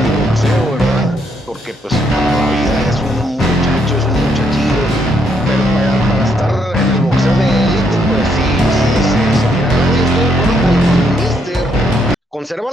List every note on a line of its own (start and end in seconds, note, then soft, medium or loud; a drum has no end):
0.05 0.23 G1 medium
0.05 0.23 G2 medium
0.05 0.23 D3 loud
0.05 kick loud
0.05 open hi-hat medium
0.24 0.58 D1 medium
0.24 0.54 D2 medium
0.24 0.54 A2 medium
0.43 snare loud
0.43 open hi-hat medium
0.79 0.97 C2 medium
0.79 0.97 C3 medium
0.79 0.97 G3 medium
0.79 kick loud
0.79 open hi-hat medium
1.17 open hi-hat medium
1.54 open hi-hat medium
1.91 2.09 D1 medium
1.91 2.10 D2 medium
1.91 2.09 A2 medium
1.91 snare loud
1.91 open hi-hat medium
2.09 2.62 D2 medium
2.09 2.64 D3 medium
2.09 2.65 A3 medium
2.09 2.65 D4 medium
2.09 kick loud
2.28 open hi-hat medium
2.65 2.83 D1 medium
2.65 2.83 D2 medium
2.65 2.83 A2 loud
2.65 kick loud
2.65 open hi-hat medium
2.84 3.19 D1 medium
2.84 3.14 D2 medium
2.84 3.14 A2 medium
3.03 open hi-hat medium
3.39 3.74 F1 loud
3.39 3.76 F2 loud
3.39 3.76 C3 loud
3.39 3.76 F3 loud
3.39 snare loud
3.39 open hi-hat medium
3.77 4.12 D1 medium
3.77 4.07 D2 medium
3.77 4.07 A2 medium
3.77 open hi-hat medium
4.14 4.66 D1 medium
4.14 4.69 D2 loud
4.14 4.68 A2 loud
4.14 4.70 D3 loud
4.14 kick loud
4.14 open hi-hat medium
4.51 open hi-hat soft
4.69 5.04 A1 medium
4.69 5.06 A2 medium
4.69 5.06 E3 loud
4.69 5.07 A3 medium
4.69 kick loud
4.88 snare loud
4.88 open hi-hat medium
5.07 5.25 D1 medium
5.07 5.25 D2 medium
5.07 5.25 A2 medium
5.26 5.43 D1 medium
5.26 5.44 D2 medium
5.26 5.45 A2 medium
5.26 open hi-hat medium
5.44 5.96 C2 medium
5.44 5.99 C3 medium
5.44 6.00 G3 medium
5.44 6.00 C4 loud
5.63 kick medium
6.00 6.17 G1 medium
6.00 6.18 G2 medium
6.00 6.18 D3 medium
6.00 high tom medium
6.18 6.53 D1 medium
6.18 6.49 D2 medium
6.18 6.49 A2 medium
6.38 mid tom medium
6.74 6.91 C2 medium
6.74 6.92 C3 medium
6.74 6.92 G3 medium
6.74 snare medium
7.11 7.46 C2 loud
7.11 7.47 C3 medium
7.11 7.48 G3 loud
7.11 7.48 C4 loud
7.11 mid tom medium
7.30 kick medium
7.48 7.66 C2 loud
7.48 7.66 C3 medium
7.48 7.66 G3 medium
7.48 kick medium
7.66 7.84 G1 loud
7.66 7.84 G2 medium
7.66 7.85 D3 medium
7.66 mid tom medium
7.85 8.03 A1 loud
7.85 8.03 A2 medium
7.85 8.04 E3 medium
7.85 floor tom medium
8.03 8.21 D1 medium
8.03 8.22 D2 medium
8.03 8.22 A2 medium
8.03 floor tom medium
8.22 8.57 F1 medium
8.22 8.58 F2 medium
8.22 8.59 C3 medium
8.22 8.59 F3 medium
8.22 floor tom loud
8.41 floor tom medium
8.59 8.94 D1 medium
8.59 8.95 D2 loud
8.59 8.96 A2 loud
8.59 8.96 D3 loud
8.59 kick loud
8.59 crash loud
8.96 9.14 G1 medium
8.96 9.14 G2 loud
8.96 9.15 D3 loud
8.96 kick loud
8.96 ride medium
9.15 9.32 D1 medium
9.15 9.32 D2 medium
9.15 9.33 A2 loud
9.15 snare soft
9.33 9.51 D1 medium
9.33 9.50 D2 medium
9.33 9.51 A2 medium
9.33 snare loud
9.33 ride loud
9.52 9.69 D1 medium
9.52 9.69 D2 medium
9.52 9.70 A2 medium
9.69 10.40 F1 loud
9.69 10.43 F2 medium
9.69 10.43 C3 loud
9.69 10.44 F3 loud
9.69 kick loud
9.69 ride medium
10.07 ride medium
10.44 10.62 D1 loud
10.44 10.62 D2 loud
10.44 10.62 A2 loud
10.44 kick loud
10.44 ride medium
10.62 10.97 F1 loud
10.62 10.99 F2 medium
10.62 10.99 C3 loud
10.62 10.99 F3 loud
10.62 kick loud
10.81 snare loud
10.81 ride medium
10.99 11.34 D1 medium
10.99 11.30 D2 medium
10.99 11.30 A2 medium
11.18 ride medium
11.55 kick loud
11.55 ride medium
11.73 11.91 D1 loud
11.73 11.91 D2 medium
11.73 11.92 A2 loud
11.73 kick loud
11.91 12.09 D1 medium
11.91 12.10 D2 medium
11.91 12.11 A2 medium
11.91 ride medium
12.09 12.14 G1 loud
12.09 12.14 G2 medium
12.09 12.14 D3 loud
12.09 12.14 G3 loud
12.09 kick loud